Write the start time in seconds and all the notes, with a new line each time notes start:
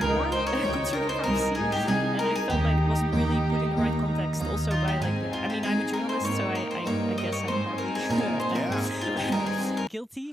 0.01 C#2 D#4 A#4 G5
0.32 D#4 C5 G5
0.47 C#5
0.64 C#2 D#4 G4 G5
0.93 D#4 A#4 G5
1.09 C5
1.24 C2 D#4 A#4 G#5
1.55 D#4 G#4 G#5
1.71 G4
1.87 C2 D#4 G#4 G#5
2.18 D#4 A#4 G#5
2.35 G#4
2.50 D#2 D#4 G4 A#5
2.81 D#4 A#5
3.13 D#2 A#3 D#4 A#5
3.45 D#4 A#5
3.76 D#2 A#3 D#4 A#5
4.07 D#4 A#5
4.39 D#2 A#3 D#4 A#5
4.70 D#4 F4 A#5
4.88 G4
5.02 G#2 C4 D#4 G#4 G#5
5.33 F4
5.50 G4
5.63 G#3 C4 D#4 G#4 G#5
5.93 A#4
6.09 C5
6.24 G#2 A#3 D#4 C#5 G5
6.55 A#4
6.71 C5
6.85 G2 A#3 D#4 C#5 G5
7.18 D#5
7.33 C#5
7.46 G#2 C4 D#4 C5 G#5
7.78 A#4
7.95 G#4
8.09 A#2 G#3 C4 D#4 A#4
8.40 C5
8.56 A#4
8.70 G#2 C4 D#4 G#4 G#5
9.01 F4
9.17 G4
9.31 G2 G#3 C4 D#4 A#4
9.46 G#4
9.77 A#4